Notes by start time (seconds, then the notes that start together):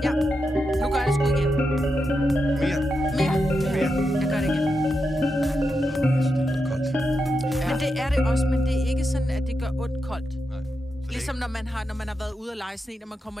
Already playing: C2
0.04 D#4 D#5
0.17 C#5
0.31 G5
0.43 D#5
0.55 C#4 G4 G5
0.69 D#5
0.82 G#5
0.95 G5
1.07 C#3 G#4 G#5
1.20 C#5
1.34 C5
1.45 C#5
1.58 C4 C#4 C5
1.71 G#4
1.83 C#5
1.97 C5
2.09 C#3 C#4 C#5
2.22 C5
2.36 D#5
2.49 C#5
2.62 C#4 D#4 D#5
2.76 C#5
2.91 G5
3.04 D#5
3.19 D#3 G3 G4 G5
3.35 C#5
3.50 C5
3.66 C#5
3.81 C4 C#4 C5
3.98 G#4
4.14 D#5
4.31 C#5
4.47 D#3 D#4 D#5
4.67 G5
4.84 C#5
5.03 D#5
5.22 C#4 C#5
5.43 D#5
5.62 C5
5.83 C#5
6.03 C3 C4 C5
6.25 C#5
6.48 D#5
6.71 C#5
6.93 C#4 D#4 D#5
7.19 G5
7.43 C5
7.70 C#5
8.09 C2
8.17 C3 C4 C5